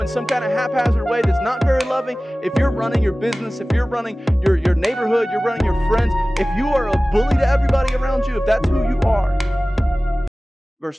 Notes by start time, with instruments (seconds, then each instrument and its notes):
Already playing: synth keys D#3 D#4 F#4 G#4 A#4 C#5, soft synth lead C#5
0.29 finger snap
0.86 kick
1.06 soft synth lead F5
1.24 kick
1.61 kick
1.81 soft synth lead D#5, finger snap
2.13 soft synth lead C5
2.20 soft synth lead C#5
2.53 synth keys C#3 B3, kick
2.57 synth keys D#4 F4
2.62 synth keys C#5
2.66 synth keys F#4
2.94 kick
3.33 finger snap
3.70 kick
4.27 kick
4.46 kick
4.65 kick
4.85 soft synth lead F#5, finger snap
5.57 808-style bass D#1, synth keys D#3 D#4, kick
5.61 synth keys F4 F#4, soft synth lead A#5
5.65 synth keys C#5
5.98 808-style bass C#1, kick
6.37 soft synth lead G#5, finger snap
6.93 808-style bass D#1, kick
7.14 soft synth lead F#5
7.31 808-style bass A#1, soft synth lead F5, kick
7.69 808-style bass D#1, kick
7.83 soft synth lead C5
7.88 soft synth lead C#5, finger snap
8.61 808-style bass D#1, synth keys D#3 D#4, kick
8.65 synth keys F4 F#4, soft synth lead D#5
8.69 synth keys C#5
8.85 soft synth lead F5
9.02 808-style bass F#1, soft synth lead F5, kick
9.40 finger snap
9.78 808-style bass D#1, kick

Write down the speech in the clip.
in some kind of haphazard way that's not very loving, if you're running your business, if you're running your, your neighborhood, you're running your friends, if you are a bully to everybody around you, if that's who you are, verse